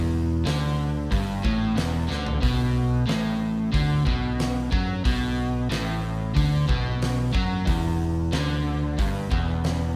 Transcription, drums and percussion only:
0.46 snare, open hi-hat
1.12 kick, open hi-hat
1.45 kick
1.77 snare, open hi-hat
2.10 snare
2.27 floor tom
2.43 kick, open hi-hat
3.09 snare, open hi-hat
3.74 kick, open hi-hat
4.07 kick
4.39 snare, open hi-hat
4.72 kick
5.05 kick, open hi-hat
5.71 snare, open hi-hat
6.37 kick, open hi-hat
6.69 kick
7.02 snare, open hi-hat
7.35 kick
7.67 kick, open hi-hat
8.33 snare, open hi-hat
8.99 kick, open hi-hat
9.32 kick
9.64 snare, open hi-hat

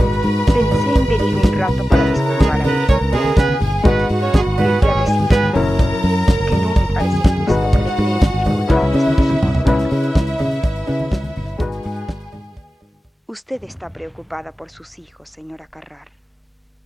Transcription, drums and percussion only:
0.00 low conga
0.12 snare, muted conga
0.23 open hi-hat
0.47 kick, snare, closed hi-hat, cowbell, muted conga
0.60 muted conga
0.71 open hi-hat, cowbell, high conga, low conga
0.96 kick, closed hi-hat, cowbell, muted conga
1.08 muted conga
1.19 open hi-hat, cowbell
1.32 high conga
1.43 kick, snare, closed hi-hat, cowbell, muted conga
1.56 muted conga, high conga
1.68 open hi-hat, low conga
1.92 kick, closed hi-hat, cowbell, low conga
2.04 snare, muted conga
2.16 open hi-hat
2.40 kick, snare, closed hi-hat, cowbell, muted conga
2.64 open hi-hat, cowbell, high conga, low conga
2.88 kick, closed hi-hat, cowbell, muted conga
3.12 open hi-hat, cowbell
3.24 high conga
3.37 kick, snare, closed hi-hat, cowbell
3.49 high conga
3.60 open hi-hat, low conga
3.85 kick, closed hi-hat, cowbell, muted conga, low conga
3.97 snare, muted conga
4.09 open hi-hat
4.33 kick, snare, closed hi-hat, cowbell, muted conga
4.46 muted conga
4.58 open hi-hat, cowbell, high conga, low conga
4.82 kick, closed hi-hat, cowbell, muted conga
5.06 open hi-hat, cowbell
5.19 high conga
5.30 kick, snare, closed hi-hat, cowbell
5.43 high conga
5.55 open hi-hat, low conga
5.79 kick, closed hi-hat, cowbell, muted conga, low conga
5.91 muted conga
6.03 open hi-hat
6.27 kick, snare, closed hi-hat, cowbell, muted conga
6.41 muted conga
6.51 open hi-hat, cowbell, high conga, low conga
6.76 kick, closed hi-hat, cowbell, muted conga
7.00 open hi-hat, cowbell
7.13 high conga
7.24 kick, snare, closed hi-hat, cowbell
7.37 muted conga, high conga
7.49 open hi-hat, low conga
7.73 kick, closed hi-hat, cowbell, low conga
7.86 snare
7.97 open hi-hat
8.21 kick, snare, closed hi-hat, cowbell, muted conga
8.34 muted conga
8.45 open hi-hat, cowbell, high conga, low conga
8.70 kick, closed hi-hat, cowbell
8.82 muted conga
8.94 open hi-hat, cowbell
9.07 high conga
9.18 kick, high tom, cowbell, muted conga
9.30 mid tom, muted conga, high conga
9.43 mid tom, low conga
9.55 floor tom
9.67 kick, closed hi-hat, cowbell, muted conga, low conga
9.79 snare, closed hi-hat
9.91 open hi-hat
10.04 closed hi-hat
10.15 kick, snare, cowbell, muted conga
10.27 closed hi-hat, muted conga
10.39 open hi-hat, cowbell, high conga, low conga
10.51 closed hi-hat
10.63 kick, closed hi-hat, cowbell
10.76 closed hi-hat, muted conga
10.87 open hi-hat, cowbell
10.99 closed hi-hat, high conga
11.12 kick, snare, cowbell
11.24 closed hi-hat, muted conga, high conga
11.36 open hi-hat, low conga
11.48 closed hi-hat
11.60 kick, closed hi-hat, cowbell, low conga
11.72 snare, closed hi-hat, muted conga
11.83 open hi-hat
11.96 closed hi-hat
12.08 kick, snare, cowbell
12.20 closed hi-hat
12.32 open hi-hat, cowbell, high conga, low conga
12.44 closed hi-hat
12.57 kick, closed hi-hat, cowbell, muted conga
12.69 closed hi-hat
12.80 open hi-hat, cowbell
12.93 closed hi-hat, high conga
13.05 kick, high tom, cowbell
13.17 muted conga, high conga
13.29 mid tom, low conga
13.41 floor tom

